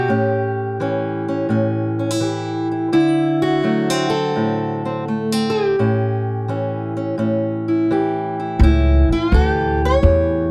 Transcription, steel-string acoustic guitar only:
Already playing: G4
0.08 A2 C#4
0.80 E3 C#4
1.28 C#4
1.49 A2 C#4
1.99 C#4
2.11 E4
2.20 E3 G4
2.72 E4
2.92 D3 E4
3.42 F#4
3.63 F#3 A3
3.90 C4
4.10 A4
4.36 A2
4.85 C4
5.08 A3
5.32 C4
5.50 G4
5.79 A2 C#4
6.48 E3 C#4
6.97 C#4
7.18 A2 C#4
7.68 E4
7.91 E3 G4
8.40 E4
8.61 A2 E4
9.12 F4
9.32 E3 A4
9.36 F#4
9.51 G4
9.85 C#5
10.02 E3 G4

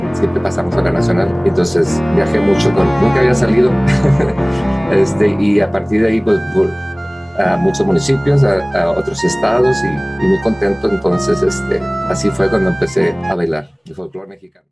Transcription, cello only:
0.05 A3
1.86 A#3
2.32 D4
2.78 C#4
3.25 A#3
3.69 G3
4.15 F3
4.39 E3
12.98 C4

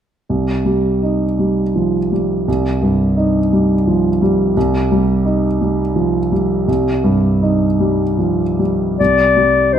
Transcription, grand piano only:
0.29 C2
0.65 G3
1.03 D#4
1.39 G3
1.76 F3
2.12 G3
2.48 C2
2.82 G2
3.17 D#4
3.53 G3
3.87 F3
4.22 G3
4.57 C2
4.92 G3
5.25 D#4
5.61 G3
5.96 F3
6.32 G3
6.68 C2
7.04 G2
7.42 D#4
7.80 G3
8.18 F3
8.59 G3
9.00 C2
9.37 G3
9.74 D#4

